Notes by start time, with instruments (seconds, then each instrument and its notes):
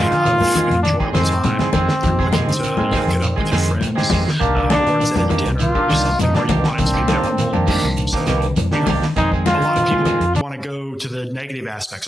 Already playing: clean electric guitar D#3 G#3 C4 G#4, trombone F4
0.11 fingered electric bass D3, clean electric guitar F3, snare, closed hi-hat, shekere
0.24 tine electric piano G#3 C4 D#4 A#4, closed hi-hat, high conga, low conga, shekere
0.41 fingered electric bass A#2, clean electric guitar G#3 C4 G#4, high conga, shekere
0.55 clean electric guitar D#3 F3 G#3 C4 G#4, closed hi-hat, low conga, shekere
0.70 fingered electric bass F2, closed hi-hat, shekere
0.83 clean electric guitar D#3, trombone D4, closed hi-hat, high conga, shekere
0.99 tine electric piano G#3 C4 D#4 G4, clean electric guitar G#3 C4 G#4, kick, shekere
1.13 fingered electric bass F2, clean electric guitar D#3 G#3 C4 G#4, tine electric piano G#3 C4 D#4 G4, trombone C4, snare, closed hi-hat, shekere
1.30 closed hi-hat, shekere
1.43 fingered electric bass A#2, clean electric guitar C3, tine electric piano G#3 C4 D#4 G#4, closed hi-hat, high conga, shekere
1.59 clean electric guitar G#3 C4 G#4, muted fingered electric bass stroke, snare, high conga, shekere
1.73 fingered electric bass F2, clean electric guitar D#3 G#3 C4 G#4, trombone C4, kick, closed hi-hat, high conga, low conga, shekere
1.89 snare, shekere
2.02 fingered electric bass F2, clean electric guitar D#3, tine electric piano G#3 C4 D#4 G4, kick, snare, closed hi-hat, high conga, shekere
2.19 clean electric guitar G#3 C4 G#4, kick, shekere
2.31 clean electric guitar D#3 F3 G#3 C4 G#4, tine electric piano G#3 C4 D#4 G4, trombone C4, snare, closed hi-hat, high conga, shekere
2.48 fingered electric bass D3, snare, closed hi-hat, shekere
2.62 closed hi-hat, high conga, shekere
2.77 fingered electric bass A#2, tine electric piano G#3 C4 D#4 A#4, clean electric guitar G#3 C4 G#4, muted clean electric guitar stroke, high conga, shekere
2.91 clean electric guitar D#3 G#3 C4 G#4, kick, open hi-hat, low conga, shekere
3.07 fingered electric bass F2, clean electric guitar F3, snare, shekere
3.21 closed hi-hat, high conga, shekere
3.36 clean electric guitar D#3 G#3 C4 G#4, kick, shekere
3.51 fingered electric bass F2, clean electric guitar D#3 G#3 C4 G#4, snare, closed hi-hat, shekere
3.66 clean electric guitar D3, closed hi-hat, shekere
3.81 fingered electric bass A#2, closed hi-hat, high conga, shekere
3.96 clean electric guitar D3 G#3 C4 G#4, tine electric piano G#3 C4 D#4 G4, muted fingered electric bass stroke, snare, shekere
4.09 fingered electric bass F2, clean electric guitar D#3 G#3 C4 G#4, kick, snare, open hi-hat, high conga, low conga, shekere
4.26 clean electric guitar D#3, snare, shekere
4.39 fingered electric bass C2, clean electric guitar D#3 A#3 D4 G4, tine electric piano D#3 G3 A#3 D4, trombone A#3, kick, closed hi-hat, high conga, shekere
4.55 clean electric guitar D3 A#3 D4 G4, kick, shekere
4.69 clean electric guitar D#3 A#3 D4 G4, trombone D4, snare, closed hi-hat, high conga, shekere
4.86 fingered electric bass A#2, clean electric guitar D#3, snare, closed hi-hat, shekere
4.99 tine electric piano D#3 G3 A#3 D4, closed hi-hat, high conga, shekere
5.15 fingered electric bass F2, clean electric guitar A#3 D4 G4, high conga, shekere
5.29 clean electric guitar D#3 F3 A#3 D4 G4, closed hi-hat, high conga, low conga, shekere
5.45 fingered electric bass C2, closed hi-hat, shekere
5.59 clean electric guitar D#3, trombone F4, closed hi-hat, high conga, shekere
5.74 tine electric piano D#3 G3 A#3 D4, clean electric guitar A#3 D4 G4, kick, shekere
5.88 fingered electric bass C2, tine electric piano D#3 G3 A#3 D4, clean electric guitar D#3 A#3 D4 G4, snare, closed hi-hat, low conga, shekere
6.05 closed hi-hat, shekere
6.18 fingered electric bass F2, clean electric guitar C3, tine electric piano D#3 G3 A#3 D4, trombone D#4, closed hi-hat, high conga, shekere
6.34 clean electric guitar A#3 D4 G4, trombone D4, muted fingered electric bass stroke, snare, high conga, shekere
6.49 fingered electric bass C2, clean electric guitar D#3 A#3 D4 G4, trombone C4, kick, closed hi-hat, high conga, low conga, shekere
6.64 snare, shekere
6.78 fingered electric bass C2, tine electric piano D#3 G3 A#3 D4, clean electric guitar D#3, kick, snare, closed hi-hat, high conga, shekere
6.93 clean electric guitar A#3 D4 G4, kick, shekere
7.08 tine electric piano D#3 G3 A#3 D4, clean electric guitar D#3 F3 A#3 D4 G4, snare, closed hi-hat, high conga, shekere
7.23 fingered electric bass A#2, snare, closed hi-hat, shekere
7.38 snare, closed hi-hat, high conga, low conga, shekere
7.51 fingered electric bass F2, tine electric piano D#3 G3 A#3 D4, clean electric guitar D#3 A#3 D4 G4, high conga, shekere
7.67 clean electric guitar D#3 A#3 D4 G4, kick, open hi-hat, high conga, low conga, shekere
7.82 fingered electric bass C2, clean electric guitar F3, snare, shekere
7.97 closed hi-hat, high conga, shekere
8.12 clean electric guitar D#3 A#3 D4 G4, kick, shekere
8.27 fingered electric bass C2, clean electric guitar D#3 A#3 G4, snare, closed hi-hat, low conga, shekere
8.42 clean electric guitar D3, closed hi-hat, shekere
8.56 fingered electric bass F2, closed hi-hat, high conga, shekere
8.71 clean electric guitar D3 A#3 D4 G4, tine electric piano D#3 G3 A#3 D4, muted fingered electric bass stroke, snare, shekere
8.86 fingered electric bass C2, clean electric guitar D#3 A#3 D4 G4, kick, open hi-hat, high conga, low conga, shekere
9.02 clean electric guitar D#3, snare, shekere
9.16 fingered electric bass F2, tine electric piano D#3 G3 G#3 C4, clean electric guitar D#3 G#3 C4 G#4, trombone D#4, kick, closed hi-hat, high conga, shekere
9.32 clean electric guitar G#3 C4 G#4, kick, shekere
9.46 clean electric guitar D#3 G#3 C4 G#4, trombone F4, snare, closed hi-hat, high conga, shekere
9.61 fingered electric bass D3, clean electric guitar F3, closed hi-hat, shekere
9.75 tine electric piano D#3 G3 G#3 C4, closed hi-hat, high conga, low conga, shekere
9.91 fingered electric bass A#2, clean electric guitar G#3 C4 G#4, high conga, shekere
10.05 clean electric guitar D#3 F3 G#3 C4 G#4, closed hi-hat, low conga, shekere
10.20 fingered electric bass F2, closed hi-hat, shekere
10.35 clean electric guitar D#3, trombone D4, snare, closed hi-hat, high conga, shekere